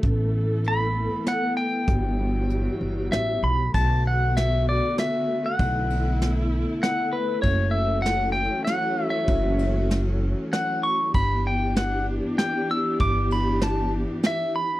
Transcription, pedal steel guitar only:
X:1
M:3/4
L:1/16
Q:1/4=97
K:Bm
V:1 name="Pedal steel guitar"
z4 b4 f2 g2- | g8 e2 b2 | a2 f2 e2 d2 e3 f- | f4- f z3 f2 B2 |
c2 e2 f2 g2 f3 e- | e4- e z3 f2 c'2 | b2 g2 f2 z2 g2 e'2 | d'2 b2 a2 z2 e2 b2 |]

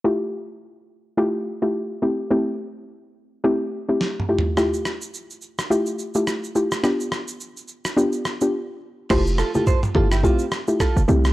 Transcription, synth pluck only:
X:1
M:4/4
L:1/16
Q:"Swing 16ths" 1/4=106
K:Flyd
V:1 name="Synth pluck"
[A,EFG]4 z4 [A,EFG]3 [A,EFG]3 [A,CEG]2 | [A,CEG]4 z4 [A,CEG]3 [A,CEG]3 [A,EFG]2 | [A,EFG]4 z4 [A,EFG]3 [A,EFG]3 [A,EFG]2 | [B,DFG]4 z4 [B,DFG]3 [B,DFG] z4 |
[A,EFG]3 [A,EFG] z2 [A,EFG] z [A,EFG] z2 [A,EFG] z2 [A,CEG]2 |]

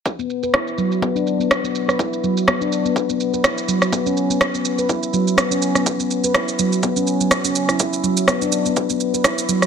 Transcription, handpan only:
X:1
M:4/4
L:1/16
Q:"Swing 16ths" 1/4=124
K:F#phr
V:1 name="Handpan"
z B, z B E z F, z B, D z B, z B, z B | E z F, z B, D z B, z B, z B E z F, z | B, C z B, z B, z B E z F, z B, C z B, | z B, z B E z F, z B, C z F, z C z E |
E z F, z B, D z B, z B, z B E z F, z |]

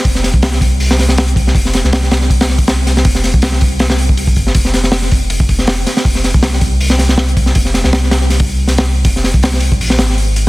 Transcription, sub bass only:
X:1
M:4/4
L:1/16
Q:"Swing 16ths" 1/4=160
K:Fm
V:1 name="Sub bass" clef=bass
F,,,3 C,,12- C,, | F,,,3 C,,12- C,, | F,,,3 C,,8- C,,3 G,,,2 | F,,,8- F,,,2 F,,,4 z2 |
F,,,3 C,,12- C,, | F,,,3 C,,12- C,, | F,,,3 C,,4- C,, B,,,2 A,,,6 |]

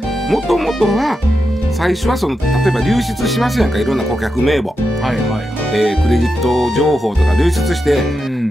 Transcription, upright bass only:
X:1
M:3/4
L:1/8
Q:"Swing" 1/4=152
K:Dphr
V:1 name="Upright bass" clef=bass
G,,,6 | D,,2 E,,2 D,,2 | C,,2 B,,,2 C,,2 | D,,6 |
A,,,6 | E,,6 | D,,6 |]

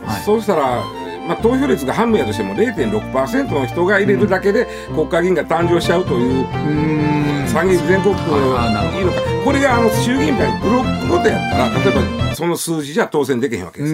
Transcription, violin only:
X:1
M:6/8
L:1/16
Q:3/8=87
K:F
V:1 name="Violin"
a2 g2 a b c'2 b a g2 | f2 e2 f g g2 a2 g f | e2 d2 e f g2 d f e d | c8- c2 z2 |
A2 d2 c B A2 G2 A B | A2 G2 F E D6 | c2 f2 e d c2 B2 c d | c2 B2 A G A2 c2 e f- |
f2 g2 f e d2 c2 e d |]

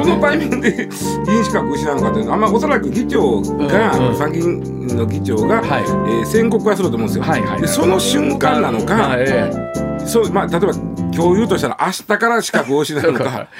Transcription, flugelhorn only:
X:1
M:4/4
L:1/8
Q:1/4=124
K:Gdor
V:1 name="Flugelhorn"
B z3 B c B2 | c z4 z A B- | B2 z4 B c- | c2 z4 c d- |
d2 z4 d e- | e2 z6 |]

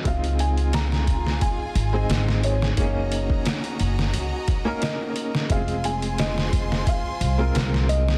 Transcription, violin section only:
X:1
M:4/4
L:1/8
Q:"Swing 16ths" 1/4=88
K:Db
V:1 name="Violin section"
[FAa]8 | [Geb]8 | [Fcac']8 |]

